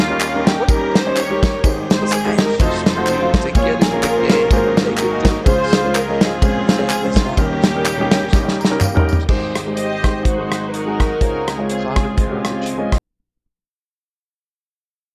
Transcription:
Already playing: D#2 D#3 G3 A#3 C#4 F4 G4
0.09 G3 C#4 D#4 A#4
0.21 clap, ride bell, tambourine
0.34 G3 C#4 D#4 A#4
0.47 G4, snare, ride bell, tambourine
0.68 G3 C#4 D#4 G4 A#4, kick, ride bell, tambourine
0.95 C5, snare, ride bell, tambourine
1.05 G3 C#4 D#4 C#5
1.16 G4 A#4 C#5, clap, ride bell, tambourine
1.29 G3 C#4 D#4 G4
1.43 kick, snare, ride bell, tambourine
1.63 G#1 G#2 G#3 C4 D#4 G4 C5, kick, ride bell, tambourine
1.90 C5, snare, ride bell, tambourine
2.01 G#3 D#4 G4 C5
2.12 G#4, clap, ride bell, tambourine
2.25 G#3 D#4 G4 D#5
2.38 A#4, snare, ride bell, tambourine
2.59 F1 F2 F3 A3 D#4 F4 F#4 A4 C5 D#5, kick, ride bell, tambourine
2.86 D#4 A4 C5, snare, ride bell, tambourine
2.97 A3 F4 F#4 F#5
3.07 clap, ride bell, tambourine
3.21 A3 F4 F#4 F5
3.34 kick, snare, ride bell, tambourine
3.55 A#1 A#2 G#3 A#3 C#4 F4 G#4 C#5, kick, ride bell, tambourine
3.81 C#4 F4 A#4, snare, ride bell, tambourine
3.93 A#3 F4 G#4 C#5
4.03 clap, ride bell, tambourine
4.16 A#3 F4 G#4 C5
4.29 snare, ride bell, tambourine
4.50 G#1 G#2 F#3 A#3 D#4 F#4 G#4 C5, kick, ride bell, tambourine
4.77 snare, ride bell, tambourine
4.88 A#3 F#4 G#4 A#4
4.98 D#4 F#4 A#4, clap, ride bell, tambourine
5.12 A#3 F#4 G#4 D#5
5.25 kick, snare, ride bell, tambourine
5.46 C#2 C#3 F3 G#3 C#4 F4 G#4 C5, kick, ride bell, tambourine
5.73 snare, ride bell, tambourine
5.84 G#3 C#4 F4 C5
5.94 A#4, clap, ride bell, tambourine
6.08 G#3 C#4 F4 D#5
6.21 C4 F4 G#4, snare, ride bell, tambourine
6.42 G#3 C#4 F4 C5, kick, ride bell, tambourine
6.69 snare, ride bell, tambourine
6.78 G#3 C#4 F4 C5
6.90 G#4, clap, ride bell, tambourine
7.03 G#3 C#4 F4 C5
7.16 F4, kick, snare, ride bell, tambourine
7.37 D#2 D#3 G3 A#3 C#4 D#4 G4 A#4, kick, ride bell, tambourine
7.63 snare, ride bell, tambourine
7.75 G3 C#4 D#4 A#4
7.85 clap, ride bell, tambourine
7.99 G3 C#4 D#4 G4
8.11 snare, ride bell, tambourine
8.33 G3 C#4 D#4 G4, kick, snare, tambourine
8.48 snare
8.60 A#5, tambourine
8.65 snare
8.70 G3 C#4 D#4 A#4
8.81 F5, clap, mid tom, tambourine
8.94 G3 C#4 D#4 A#4, floor tom
9.09 tambourine
9.13 floor tom
9.28 G#1 G#2 D#3 G3 G#3 C4 D#4 G4 C5, kick, crash
9.55 cross-stick, closed hi-hat
9.66 G#3 D#4 G4 C5
9.77 G4 C5 D#5, closed hi-hat
10.03 G#3 D#4 G4 C5, kick, cross-stick, closed hi-hat
10.24 G#1 G#2 F#3 D#4 F#4 C5, kick, closed hi-hat
10.38 G#3 D#4 F#4 C5
10.52 cross-stick, closed hi-hat
10.73 D#4 F#4 A#4, closed hi-hat
10.86 G#3 D#4 F#4 G#4
11.00 kick, cross-stick, closed hi-hat
11.20 C#2 C#3 G#3 C#4 F4 G#4 C5, kick, closed hi-hat
11.48 cross-stick, closed hi-hat
11.58 G#3 C#4 F4 C#5
11.69 C4 F4 G#4, closed hi-hat
11.95 G#3 C#4 F4 G#4, kick, cross-stick, closed hi-hat
12.18 G#3 C4 F4, kick, closed hi-hat
12.30 G#3 C#4 F4 G4
12.45 cross-stick, closed hi-hat
12.66 closed hi-hat
12.78 G#3 C#4 F4 D#5
12.92 kick, cross-stick, closed hi-hat

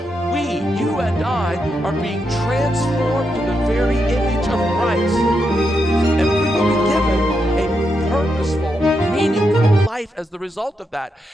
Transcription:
0.05 F2 F3 F4 F5
0.42 D4
0.60 G2 G3 G4 G5
0.78 A2 A3 F4 A4 A5
0.87 G2 G3 G4 G5
0.96 F2 F3 F4 F5
1.14 D#2 D#3 D#4 G4 D#5
1.24 G2 G3 G4 G5
1.33 F2 F3 F4 F5
1.60 D#2 D#3 D#4 D#5
1.70 D2 D3 D4 D5
1.88 D#2 D#3 D#4 D#5
1.97 F2 F3 F4 F5
2.07 G2 G3 G4 G5
2.25 A1 C4 F4 A4 C5 A5
2.62 A3 C4 F4 C5
2.80 D4 A#5
2.98 C4 D#4 A4 C6
3.07 A5
3.16 G5
3.33 A#1 A#3 D4 D5 F5
3.44 A5
3.52 G5
3.70 A#3 G4
3.80 F5
3.88 D#5
4.06 A3 F5
4.16 G5
4.26 A5
4.42 F2 G#3 D4 F4 C5 A#5
4.60 G3
4.77 F3 F4 G#4 A#4
4.95 G#3 C6
5.13 D2 A#3 F4 A#4 A#5
5.32 C6
5.41 D6
5.49 D#2 G3 D#4 G4 A#4 D#6
5.68 G3
5.85 A#3 D#4 F4 G4
6.03 D#4 F6
6.21 G1 G4 D#6
6.57 G#1 G#3 F4 G#4 C5 C6
6.76 G3
6.93 A#1 D#4 G4 C5
7.13 A#4
7.30 A#1 F3 D4 F4 G#5
7.40 G5
7.49 F5
7.68 D#2 G3 D#4 G4 A#4 F5
8.05 A#4 D#5
8.24 C5
8.42 A#4
8.61 D5
8.80 D#2 D#4 G4 D#5
8.98 F2 F4 F5
9.17 G2 D#4 G4 G5
9.35 G#2 G#4 G#5
9.54 A#2 A#4 A#5
9.63 G#2 G#4 G#5
9.72 G2 G4 G5

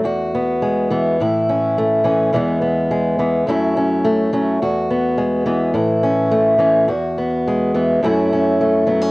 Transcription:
0.04 E2 F#4
0.35 B3
0.62 G#3
0.91 E3 B3
1.20 A2 E4
1.49 C#4
1.78 A3
2.04 E3 C#4
2.33 E2 E3 G#3 B3, muted steel-string acoustic guitar stroke
2.61 B3
2.91 G#3
3.19 E3 B3
3.47 F#2 F#3 A3 C#4 E4
3.77 C#4
4.05 A3
4.33 F#3 C#4
4.62 E2 F#4
4.90 B3
5.18 G#3
5.46 E3 B3
5.74 A2 E4
6.03 C#4
6.31 A3
6.58 E3 C#4
6.88 E2 F#4
7.18 B3
7.47 G#3
7.74 E3 B3
8.02 F#2 F#3 A3 C#4 E4
8.33 C#4
8.61 A3
8.87 F#3 B3
9.01 C#4

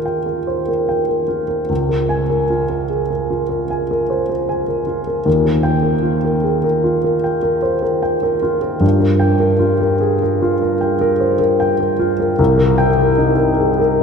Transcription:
Already playing: D#2 F4 G#4 A#4 G5
0.06 G5
0.26 A#4
0.47 C5
0.69 A#4
0.89 G5
1.09 A#4
1.28 F4
1.48 A#4
1.69 C#2
1.89 A#4
2.09 G#5
2.30 A#4
2.50 F4
2.70 A#4
2.90 G#4
3.11 A#4
3.30 F4
3.49 A#4
3.70 G#5
3.91 A#4
4.10 C5
4.29 A#4
4.49 G#5
4.68 A#4
4.87 F4
5.07 A#4
5.25 D#2
5.46 A#4
5.63 G5
5.83 A#4
6.03 F4
6.25 A#4
6.44 G#4
6.64 A#4
6.84 F4
7.04 A#4
7.24 G5
7.43 A#4
7.62 C5
7.83 A#4
8.03 G5
8.23 A#4
8.43 F4
8.62 A#4
8.80 G2
9.00 A#4
9.20 G5
9.40 A#4
9.59 F4
9.81 A#4
10.01 G#4
10.22 A#4
10.42 F4
10.62 A#4
10.81 G5
11.01 A#4
11.20 C5
11.39 A#4
11.60 G5
11.80 A#4
11.99 F4
12.20 A#4
12.39 C2
12.58 A#4
12.78 G5
12.98 A#4
13.18 D#4
13.37 A#4
13.59 G#4
13.80 A#4

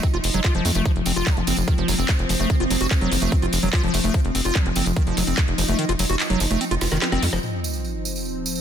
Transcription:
Already playing: F3 D#4
0.03 C4, kick, closed hi-hat
0.14 F1 F4, closed hi-hat
0.24 F1, open hi-hat, tambourine
0.34 F1 F#3, closed hi-hat, tambourine
0.44 F4, kick, clap, closed hi-hat, tambourine
0.55 F1 F3, closed hi-hat
0.65 F2 A3, open hi-hat, tambourine
0.75 F1 A3, closed hi-hat, tambourine
0.85 F3 C4, kick, closed hi-hat, tambourine
0.96 F1, closed hi-hat
1.06 F1 C4, open hi-hat, tambourine
1.16 F1 F4, closed hi-hat, tambourine
1.27 F3, kick, clap, closed hi-hat
1.37 F1 F4, closed hi-hat
1.47 F#1 C4, open hi-hat, tambourine
1.56 F1, closed hi-hat, tambourine
1.68 D#3, kick, closed hi-hat
1.78 F1 F3, closed hi-hat
1.88 F1 F#3, open hi-hat, tambourine
1.99 F1 C4, closed hi-hat, tambourine
2.09 F3, kick, clap, closed hi-hat, tambourine
2.19 F1, closed hi-hat
2.29 F1 F3, open hi-hat, tambourine
2.40 F1 A3, closed hi-hat, tambourine
2.50 D#3, kick, closed hi-hat
2.60 F1 F4, closed hi-hat
2.70 F1 F#3, open hi-hat, tambourine
2.80 F1 F#4, closed hi-hat, tambourine
2.91 kick, clap, closed hi-hat, tambourine
3.01 F1 F#3, closed hi-hat
3.12 F#1 F3, open hi-hat, tambourine
3.22 F1 A3, closed hi-hat, tambourine
3.32 C4, kick, closed hi-hat, tambourine
3.42 F1 F4, closed hi-hat
3.53 F1, open hi-hat, tambourine
3.63 F1 F#3, closed hi-hat, tambourine
3.73 F4, kick, clap, closed hi-hat
3.83 F1 F3, closed hi-hat
3.94 F1 A3, open hi-hat, tambourine
4.04 F1 A3, closed hi-hat, tambourine
4.14 F3 D#4, kick, closed hi-hat, tambourine
4.25 F1, closed hi-hat
4.35 F1 C4, open hi-hat, tambourine
4.45 F1 F4, closed hi-hat, tambourine
4.55 F3, kick, clap, closed hi-hat, tambourine
4.66 F1 F4, closed hi-hat
4.76 F#1 C4, open hi-hat, tambourine
4.86 F1, closed hi-hat, tambourine
4.96 D#3, kick, closed hi-hat, tambourine
5.07 F1 F3, closed hi-hat
5.17 F1 F#3, open hi-hat, tambourine
5.27 F1 C4, closed hi-hat, tambourine
5.38 F3, kick, clap, closed hi-hat
5.48 F1, closed hi-hat
5.58 F1 F3, open hi-hat, tambourine
5.68 F1 A3, closed hi-hat, tambourine
5.79 D#3, closed hi-hat, tambourine
5.89 F1 F4, closed hi-hat
5.99 F1 F#3, open hi-hat, tambourine
6.09 F1 F#4, closed hi-hat, tambourine
6.20 clap, closed hi-hat, tambourine
6.30 F1 F#3, closed hi-hat
6.40 F#1 F3, open hi-hat, tambourine
6.50 F1 A3, closed hi-hat, tambourine
6.61 C4, closed hi-hat, tambourine
6.71 F1 F4, closed hi-hat
6.81 F1 F4, snare, open hi-hat, tambourine
6.91 F1 D#3, snare, closed hi-hat, tambourine
7.02 C4, snare, clap, closed hi-hat, tambourine
7.12 F1 C4, snare, closed hi-hat
7.23 F2 F3, open hi-hat, tambourine
7.33 F1 F3, snare, tambourine
7.43 F3 C4, tambourine, sub drop
7.64 tambourine
7.73 tambourine
7.85 tambourine
8.05 tambourine
8.16 tambourine
8.25 tambourine
8.46 tambourine
8.55 tambourine

